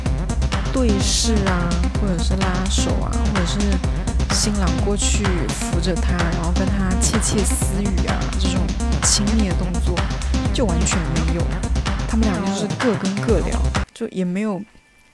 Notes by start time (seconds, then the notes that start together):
0.06 C3, kick, closed hi-hat
0.18 G3, closed hi-hat
0.29 C2 A#3, kick, open hi-hat
0.42 C3, snare, closed hi-hat
0.53 G3, finger snap, kick, clap, closed hi-hat
0.65 C3, snare, closed hi-hat
0.77 C2, open hi-hat
0.89 C4, snare, closed hi-hat, mid tom
1.00 G3, kick, closed hi-hat
1.13 A#1, closed hi-hat
1.24 C2 A#3, open hi-hat
1.36 C3, snare, closed hi-hat, mid tom
1.47 kick, clap, closed hi-hat
1.60 C3, closed hi-hat
1.71 C2, snare, open hi-hat
1.83 C4, finger snap, closed hi-hat
1.95 C3, kick, closed hi-hat
2.07 G3, closed hi-hat
2.18 C2 A#3, open hi-hat
2.31 C3, closed hi-hat
2.42 G3, finger snap, kick, clap, closed hi-hat
2.54 C3, snare, closed hi-hat
2.66 C2, finger snap, open hi-hat
2.78 C4, snare, closed hi-hat, mid tom
2.89 G3, kick, closed hi-hat
3.01 A#1, closed hi-hat, mid tom
3.13 C2 A#3, open hi-hat
3.25 C3, snare, closed hi-hat
3.36 kick, clap, closed hi-hat
3.49 C3, closed hi-hat
3.60 C2, snare, open hi-hat
3.72 C4, finger snap, closed hi-hat
3.84 C3, kick, closed hi-hat
3.96 G3, closed hi-hat
4.07 C2 A#3, kick, open hi-hat
4.19 C3, snare, closed hi-hat
4.31 G3, finger snap, kick, clap, closed hi-hat
4.43 C3, snare, closed hi-hat
4.55 C2, open hi-hat
4.67 C4, snare, closed hi-hat, mid tom
4.78 G3, kick, closed hi-hat
4.90 A#1, closed hi-hat
5.02 C2 C4, open hi-hat
5.14 snare, closed hi-hat, mid tom
5.25 kick, clap, closed hi-hat
5.38 C3, closed hi-hat
5.49 G1 C#3, snare, open hi-hat
5.61 A#3, finger snap, closed hi-hat
5.73 C3, kick, closed hi-hat
5.85 G3, closed hi-hat
5.96 C2 A#3, open hi-hat
6.09 C3, closed hi-hat
6.20 G3, finger snap, kick, clap, closed hi-hat
6.32 C3, snare, closed hi-hat
6.44 C2, open hi-hat
6.56 C4, snare, closed hi-hat, mid tom
6.67 G3, kick, closed hi-hat
6.79 A#1, closed hi-hat, mid tom
6.91 C2 A#3, open hi-hat
7.03 C3, snare, closed hi-hat
7.14 kick, clap, closed hi-hat
7.27 C3, closed hi-hat
7.38 C2 C4, snare, open hi-hat
7.50 C4, finger snap, closed hi-hat
7.62 C3, kick, closed hi-hat
7.74 G3, closed hi-hat
7.85 C2 A#3, kick, open hi-hat
7.98 C3, snare, closed hi-hat
8.09 G3, finger snap, kick, clap, closed hi-hat
8.21 C3, snare, closed hi-hat
8.33 C2, finger snap, open hi-hat
8.45 C4, snare, closed hi-hat, mid tom
8.56 G3, kick, closed hi-hat
8.68 A#1, snare, closed hi-hat
8.80 C2 A#3, open hi-hat
8.92 C3, snare, closed hi-hat, mid tom
9.03 kick, clap, closed hi-hat
9.16 C3, closed hi-hat
9.27 C2 C4, snare, open hi-hat
9.39 C4, finger snap, closed hi-hat
9.51 C3, kick, closed hi-hat
9.63 G3, closed hi-hat
9.74 C2 A#3, open hi-hat
9.87 C3, closed hi-hat
9.98 G3, finger snap, kick, clap, closed hi-hat
10.10 C3, snare, closed hi-hat
10.22 C2, finger snap, open hi-hat
10.34 C4, snare, closed hi-hat, mid tom
10.45 G3, kick, closed hi-hat
10.57 A#1, closed hi-hat, mid tom
10.69 C2 A#3, open hi-hat
10.81 C3, snare, closed hi-hat
10.92 kick, clap, closed hi-hat
11.05 C3, closed hi-hat
11.16 C2 C4, snare, open hi-hat
11.28 C4, finger snap, closed hi-hat
11.40 C3, kick, closed hi-hat
11.52 G3, clap, closed hi-hat
11.63 C2 A#3, kick, open hi-hat
11.76 C3, snare, closed hi-hat
11.86 G3, finger snap, kick, clap, closed hi-hat
11.99 C3, snare, closed hi-hat
12.11 C2, open hi-hat
12.23 C4, snare, closed hi-hat, mid tom
12.34 G3, closed hi-hat
12.46 snare, closed hi-hat
12.58 D#3, open hi-hat
12.70 D#3, snare, closed hi-hat, mid tom
12.81 clap, closed hi-hat
12.94 C3, closed hi-hat
13.05 snare, open hi-hat
13.17 C3, finger snap, closed hi-hat
13.29 C3, kick, closed hi-hat, crash
13.41 G3, closed hi-hat
13.52 C2 A#3, open hi-hat
13.64 C3, closed hi-hat
13.75 G3, finger snap, kick, clap, closed hi-hat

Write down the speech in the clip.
对视啊，或者是拉手啊，或者是新郎过去扶着她，然后跟她窃窃私语啊，这种亲密的动作就完全没有。他们俩就是各跟各聊，就也没有。